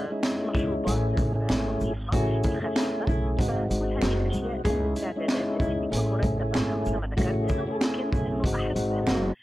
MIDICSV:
0, 0, Header, 1, 5, 480
1, 0, Start_track
1, 0, Tempo, 631579
1, 1613, Time_signature, 4, 2, 24, 8
1, 7108, End_track
2, 0, Start_track
2, 0, Title_t, "Nylon-string guitar"
2, 0, Program_c, 0, 24
2, 0, Note_on_c, 0, 64, 85
2, 149, Note_off_c, 0, 64, 0
2, 421, Note_on_c, 0, 64, 81
2, 551, Note_off_c, 0, 64, 0
2, 1621, Note_on_c, 0, 66, 94
2, 1834, Note_off_c, 0, 66, 0
2, 1857, Note_on_c, 0, 64, 79
2, 2072, Note_off_c, 0, 64, 0
2, 2348, Note_on_c, 0, 64, 82
2, 2475, Note_off_c, 0, 64, 0
2, 3060, Note_on_c, 0, 66, 80
2, 3273, Note_off_c, 0, 66, 0
2, 3530, Note_on_c, 0, 68, 109
2, 3748, Note_off_c, 0, 68, 0
2, 3773, Note_on_c, 0, 64, 81
2, 3989, Note_off_c, 0, 64, 0
2, 4252, Note_on_c, 0, 64, 90
2, 4387, Note_off_c, 0, 64, 0
2, 5447, Note_on_c, 0, 66, 97
2, 5666, Note_off_c, 0, 66, 0
2, 5693, Note_on_c, 0, 64, 80
2, 5910, Note_off_c, 0, 64, 0
2, 6172, Note_on_c, 0, 64, 77
2, 6306, Note_off_c, 0, 64, 0
2, 6894, Note_on_c, 0, 66, 90
2, 7108, Note_off_c, 0, 66, 0
2, 7108, End_track
3, 0, Start_track
3, 0, Title_t, "Tonewheel organ"
3, 0, Program_c, 1, 16
3, 80, Note_on_c, 1, 56, 97
3, 84, Note_on_c, 1, 61, 88
3, 90, Note_on_c, 1, 63, 85
3, 95, Note_on_c, 1, 64, 100
3, 642, Note_off_c, 1, 61, 0
3, 646, Note_on_c, 1, 57, 87
3, 647, Note_off_c, 1, 64, 0
3, 651, Note_on_c, 1, 61, 89
3, 652, Note_off_c, 1, 56, 0
3, 656, Note_on_c, 1, 64, 83
3, 658, Note_off_c, 1, 63, 0
3, 662, Note_on_c, 1, 68, 110
3, 1003, Note_off_c, 1, 57, 0
3, 1005, Note_off_c, 1, 61, 0
3, 1008, Note_off_c, 1, 64, 0
3, 1011, Note_off_c, 1, 68, 0
3, 1017, Note_on_c, 1, 57, 88
3, 1022, Note_on_c, 1, 61, 87
3, 1028, Note_on_c, 1, 64, 78
3, 1033, Note_on_c, 1, 68, 108
3, 1462, Note_off_c, 1, 57, 0
3, 1465, Note_off_c, 1, 61, 0
3, 1468, Note_off_c, 1, 64, 0
3, 1470, Note_off_c, 1, 68, 0
3, 1613, Note_on_c, 1, 57, 100
3, 1619, Note_on_c, 1, 61, 88
3, 1624, Note_on_c, 1, 64, 86
3, 1629, Note_on_c, 1, 68, 99
3, 1966, Note_off_c, 1, 57, 0
3, 1969, Note_off_c, 1, 61, 0
3, 1972, Note_off_c, 1, 64, 0
3, 1974, Note_off_c, 1, 68, 0
3, 1988, Note_on_c, 1, 57, 97
3, 1993, Note_on_c, 1, 61, 84
3, 1998, Note_on_c, 1, 64, 88
3, 2003, Note_on_c, 1, 68, 105
3, 2561, Note_on_c, 1, 56, 101
3, 2565, Note_on_c, 1, 60, 89
3, 2566, Note_off_c, 1, 57, 0
3, 2569, Note_off_c, 1, 61, 0
3, 2571, Note_on_c, 1, 63, 99
3, 2572, Note_off_c, 1, 64, 0
3, 2574, Note_off_c, 1, 68, 0
3, 2576, Note_on_c, 1, 66, 97
3, 2790, Note_off_c, 1, 56, 0
3, 2795, Note_off_c, 1, 60, 0
3, 2798, Note_off_c, 1, 63, 0
3, 2799, Note_on_c, 1, 56, 93
3, 2800, Note_off_c, 1, 66, 0
3, 2805, Note_on_c, 1, 60, 91
3, 2810, Note_on_c, 1, 63, 92
3, 2815, Note_on_c, 1, 66, 98
3, 3257, Note_off_c, 1, 56, 0
3, 3260, Note_off_c, 1, 60, 0
3, 3262, Note_off_c, 1, 63, 0
3, 3265, Note_off_c, 1, 66, 0
3, 3269, Note_on_c, 1, 56, 80
3, 3275, Note_on_c, 1, 60, 75
3, 3281, Note_on_c, 1, 63, 72
3, 3286, Note_on_c, 1, 66, 90
3, 3507, Note_off_c, 1, 56, 0
3, 3510, Note_off_c, 1, 60, 0
3, 3513, Note_off_c, 1, 63, 0
3, 3515, Note_off_c, 1, 66, 0
3, 3526, Note_on_c, 1, 56, 97
3, 3532, Note_on_c, 1, 61, 94
3, 3537, Note_on_c, 1, 63, 100
3, 3543, Note_on_c, 1, 64, 111
3, 3883, Note_off_c, 1, 56, 0
3, 3886, Note_off_c, 1, 61, 0
3, 3888, Note_off_c, 1, 63, 0
3, 3891, Note_off_c, 1, 64, 0
3, 3919, Note_on_c, 1, 56, 96
3, 3924, Note_on_c, 1, 61, 90
3, 3929, Note_on_c, 1, 63, 83
3, 3934, Note_on_c, 1, 64, 106
3, 4482, Note_off_c, 1, 61, 0
3, 4485, Note_on_c, 1, 57, 90
3, 4487, Note_off_c, 1, 64, 0
3, 4491, Note_on_c, 1, 61, 92
3, 4492, Note_off_c, 1, 56, 0
3, 4496, Note_on_c, 1, 64, 89
3, 4497, Note_off_c, 1, 63, 0
3, 4501, Note_on_c, 1, 68, 111
3, 4842, Note_off_c, 1, 57, 0
3, 4845, Note_off_c, 1, 61, 0
3, 4848, Note_off_c, 1, 64, 0
3, 4850, Note_off_c, 1, 68, 0
3, 4854, Note_on_c, 1, 57, 87
3, 4859, Note_on_c, 1, 61, 87
3, 4864, Note_on_c, 1, 64, 82
3, 4870, Note_on_c, 1, 68, 106
3, 5301, Note_off_c, 1, 57, 0
3, 5303, Note_off_c, 1, 61, 0
3, 5306, Note_off_c, 1, 64, 0
3, 5308, Note_off_c, 1, 68, 0
3, 5453, Note_on_c, 1, 57, 100
3, 5459, Note_on_c, 1, 61, 88
3, 5464, Note_on_c, 1, 64, 88
3, 5469, Note_on_c, 1, 68, 95
3, 5806, Note_off_c, 1, 57, 0
3, 5809, Note_off_c, 1, 61, 0
3, 5812, Note_off_c, 1, 64, 0
3, 5814, Note_off_c, 1, 68, 0
3, 5826, Note_on_c, 1, 57, 96
3, 5832, Note_on_c, 1, 61, 83
3, 5837, Note_on_c, 1, 64, 91
3, 5842, Note_on_c, 1, 68, 106
3, 6400, Note_on_c, 1, 56, 99
3, 6405, Note_off_c, 1, 57, 0
3, 6405, Note_on_c, 1, 60, 90
3, 6409, Note_off_c, 1, 61, 0
3, 6410, Note_on_c, 1, 63, 95
3, 6411, Note_off_c, 1, 64, 0
3, 6414, Note_off_c, 1, 68, 0
3, 6416, Note_on_c, 1, 66, 95
3, 6629, Note_off_c, 1, 56, 0
3, 6635, Note_off_c, 1, 60, 0
3, 6637, Note_off_c, 1, 63, 0
3, 6639, Note_on_c, 1, 56, 95
3, 6640, Note_off_c, 1, 66, 0
3, 6644, Note_on_c, 1, 60, 91
3, 6649, Note_on_c, 1, 63, 93
3, 6654, Note_on_c, 1, 66, 99
3, 7097, Note_off_c, 1, 56, 0
3, 7099, Note_off_c, 1, 60, 0
3, 7102, Note_off_c, 1, 63, 0
3, 7105, Note_off_c, 1, 66, 0
3, 7108, End_track
4, 0, Start_track
4, 0, Title_t, "Upright bass"
4, 0, Program_c, 2, 32
4, 417, Note_on_c, 2, 37, 92
4, 623, Note_off_c, 2, 37, 0
4, 658, Note_on_c, 2, 33, 108
4, 864, Note_off_c, 2, 33, 0
4, 894, Note_on_c, 2, 33, 102
4, 1101, Note_off_c, 2, 33, 0
4, 1139, Note_on_c, 2, 32, 97
4, 1344, Note_off_c, 2, 32, 0
4, 1378, Note_on_c, 2, 32, 96
4, 1584, Note_off_c, 2, 32, 0
4, 1617, Note_on_c, 2, 33, 111
4, 1823, Note_off_c, 2, 33, 0
4, 2337, Note_on_c, 2, 35, 88
4, 2543, Note_off_c, 2, 35, 0
4, 2576, Note_on_c, 2, 32, 112
4, 2782, Note_off_c, 2, 32, 0
4, 2818, Note_on_c, 2, 32, 101
4, 3023, Note_off_c, 2, 32, 0
4, 3058, Note_on_c, 2, 30, 103
4, 3264, Note_off_c, 2, 30, 0
4, 3298, Note_on_c, 2, 36, 97
4, 3504, Note_off_c, 2, 36, 0
4, 3537, Note_on_c, 2, 37, 121
4, 3743, Note_off_c, 2, 37, 0
4, 4258, Note_on_c, 2, 37, 97
4, 4463, Note_off_c, 2, 37, 0
4, 4498, Note_on_c, 2, 33, 107
4, 4703, Note_off_c, 2, 33, 0
4, 4734, Note_on_c, 2, 33, 101
4, 4941, Note_off_c, 2, 33, 0
4, 4978, Note_on_c, 2, 32, 97
4, 5183, Note_off_c, 2, 32, 0
4, 5218, Note_on_c, 2, 32, 95
4, 5423, Note_off_c, 2, 32, 0
4, 5457, Note_on_c, 2, 33, 108
4, 5663, Note_off_c, 2, 33, 0
4, 6177, Note_on_c, 2, 35, 87
4, 6383, Note_off_c, 2, 35, 0
4, 6415, Note_on_c, 2, 32, 111
4, 6622, Note_off_c, 2, 32, 0
4, 6657, Note_on_c, 2, 32, 100
4, 6862, Note_off_c, 2, 32, 0
4, 6896, Note_on_c, 2, 30, 97
4, 7102, Note_off_c, 2, 30, 0
4, 7108, End_track
5, 0, Start_track
5, 0, Title_t, "Drums"
5, 174, Note_on_c, 9, 38, 116
5, 177, Note_on_c, 9, 26, 75
5, 187, Note_on_c, 9, 42, 78
5, 250, Note_off_c, 9, 38, 0
5, 253, Note_off_c, 9, 26, 0
5, 263, Note_off_c, 9, 42, 0
5, 415, Note_on_c, 9, 36, 100
5, 427, Note_on_c, 9, 82, 47
5, 491, Note_off_c, 9, 36, 0
5, 503, Note_off_c, 9, 82, 0
5, 665, Note_on_c, 9, 42, 87
5, 741, Note_off_c, 9, 42, 0
5, 892, Note_on_c, 9, 36, 103
5, 898, Note_on_c, 9, 42, 52
5, 898, Note_on_c, 9, 82, 52
5, 968, Note_off_c, 9, 36, 0
5, 974, Note_off_c, 9, 42, 0
5, 974, Note_off_c, 9, 82, 0
5, 1132, Note_on_c, 9, 26, 69
5, 1138, Note_on_c, 9, 38, 114
5, 1145, Note_on_c, 9, 42, 74
5, 1208, Note_off_c, 9, 26, 0
5, 1214, Note_off_c, 9, 38, 0
5, 1221, Note_off_c, 9, 42, 0
5, 1371, Note_on_c, 9, 82, 58
5, 1447, Note_off_c, 9, 82, 0
5, 1615, Note_on_c, 9, 36, 110
5, 1617, Note_on_c, 9, 42, 85
5, 1691, Note_off_c, 9, 36, 0
5, 1693, Note_off_c, 9, 42, 0
5, 1850, Note_on_c, 9, 42, 53
5, 1850, Note_on_c, 9, 82, 53
5, 1858, Note_on_c, 9, 36, 100
5, 1926, Note_off_c, 9, 42, 0
5, 1926, Note_off_c, 9, 82, 0
5, 1934, Note_off_c, 9, 36, 0
5, 2097, Note_on_c, 9, 38, 116
5, 2099, Note_on_c, 9, 26, 70
5, 2109, Note_on_c, 9, 42, 78
5, 2173, Note_off_c, 9, 38, 0
5, 2175, Note_off_c, 9, 26, 0
5, 2185, Note_off_c, 9, 42, 0
5, 2335, Note_on_c, 9, 36, 98
5, 2347, Note_on_c, 9, 82, 45
5, 2411, Note_off_c, 9, 36, 0
5, 2423, Note_off_c, 9, 82, 0
5, 2574, Note_on_c, 9, 36, 98
5, 2586, Note_on_c, 9, 42, 87
5, 2650, Note_off_c, 9, 36, 0
5, 2662, Note_off_c, 9, 42, 0
5, 2818, Note_on_c, 9, 42, 52
5, 2818, Note_on_c, 9, 82, 52
5, 2894, Note_off_c, 9, 42, 0
5, 2894, Note_off_c, 9, 82, 0
5, 3052, Note_on_c, 9, 26, 69
5, 3058, Note_on_c, 9, 38, 114
5, 3065, Note_on_c, 9, 42, 74
5, 3128, Note_off_c, 9, 26, 0
5, 3134, Note_off_c, 9, 38, 0
5, 3141, Note_off_c, 9, 42, 0
5, 3290, Note_on_c, 9, 82, 61
5, 3366, Note_off_c, 9, 82, 0
5, 3535, Note_on_c, 9, 36, 106
5, 3537, Note_on_c, 9, 42, 88
5, 3611, Note_off_c, 9, 36, 0
5, 3613, Note_off_c, 9, 42, 0
5, 3770, Note_on_c, 9, 42, 55
5, 3770, Note_on_c, 9, 82, 54
5, 3846, Note_off_c, 9, 42, 0
5, 3846, Note_off_c, 9, 82, 0
5, 4015, Note_on_c, 9, 38, 120
5, 4019, Note_on_c, 9, 26, 69
5, 4028, Note_on_c, 9, 42, 78
5, 4091, Note_off_c, 9, 38, 0
5, 4095, Note_off_c, 9, 26, 0
5, 4104, Note_off_c, 9, 42, 0
5, 4255, Note_on_c, 9, 36, 97
5, 4267, Note_on_c, 9, 82, 44
5, 4331, Note_off_c, 9, 36, 0
5, 4343, Note_off_c, 9, 82, 0
5, 4506, Note_on_c, 9, 42, 90
5, 4582, Note_off_c, 9, 42, 0
5, 4733, Note_on_c, 9, 36, 99
5, 4739, Note_on_c, 9, 42, 54
5, 4739, Note_on_c, 9, 82, 52
5, 4809, Note_off_c, 9, 36, 0
5, 4815, Note_off_c, 9, 42, 0
5, 4815, Note_off_c, 9, 82, 0
5, 4971, Note_on_c, 9, 26, 71
5, 4978, Note_on_c, 9, 38, 114
5, 4985, Note_on_c, 9, 42, 74
5, 5047, Note_off_c, 9, 26, 0
5, 5054, Note_off_c, 9, 38, 0
5, 5061, Note_off_c, 9, 42, 0
5, 5211, Note_on_c, 9, 82, 61
5, 5287, Note_off_c, 9, 82, 0
5, 5455, Note_on_c, 9, 36, 105
5, 5457, Note_on_c, 9, 42, 88
5, 5531, Note_off_c, 9, 36, 0
5, 5533, Note_off_c, 9, 42, 0
5, 5690, Note_on_c, 9, 82, 55
5, 5698, Note_on_c, 9, 36, 97
5, 5766, Note_off_c, 9, 82, 0
5, 5774, Note_off_c, 9, 36, 0
5, 5935, Note_on_c, 9, 38, 121
5, 5938, Note_on_c, 9, 26, 74
5, 5948, Note_on_c, 9, 42, 78
5, 6011, Note_off_c, 9, 38, 0
5, 6014, Note_off_c, 9, 26, 0
5, 6024, Note_off_c, 9, 42, 0
5, 6175, Note_on_c, 9, 36, 100
5, 6188, Note_on_c, 9, 82, 45
5, 6251, Note_off_c, 9, 36, 0
5, 6264, Note_off_c, 9, 82, 0
5, 6413, Note_on_c, 9, 36, 95
5, 6425, Note_on_c, 9, 42, 91
5, 6489, Note_off_c, 9, 36, 0
5, 6501, Note_off_c, 9, 42, 0
5, 6658, Note_on_c, 9, 42, 53
5, 6658, Note_on_c, 9, 82, 52
5, 6734, Note_off_c, 9, 42, 0
5, 6734, Note_off_c, 9, 82, 0
5, 6891, Note_on_c, 9, 26, 67
5, 6897, Note_on_c, 9, 38, 118
5, 6903, Note_on_c, 9, 42, 73
5, 6967, Note_off_c, 9, 26, 0
5, 6973, Note_off_c, 9, 38, 0
5, 6979, Note_off_c, 9, 42, 0
5, 7108, End_track
0, 0, End_of_file